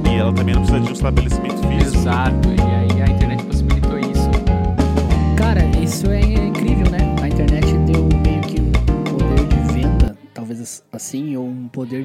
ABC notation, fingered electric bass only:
X:1
M:4/4
L:1/16
Q:"Swing 16ths" 1/4=95
K:Eb
V:1 name="Fingered electric bass" clef=bass
_G,,4 B,, z _D,,2 z2 D,, z F,,2 D,, _G, | _G,,4 B,, z _D,,2 z2 D,, z F,,2 E,,2 | E,,4 G,, z B,,,2 z2 B,,, z D,,2 B,,, E, | E,,4 G,, z B,,,2 z2 B,,, z D,,2 B,,, E,, |]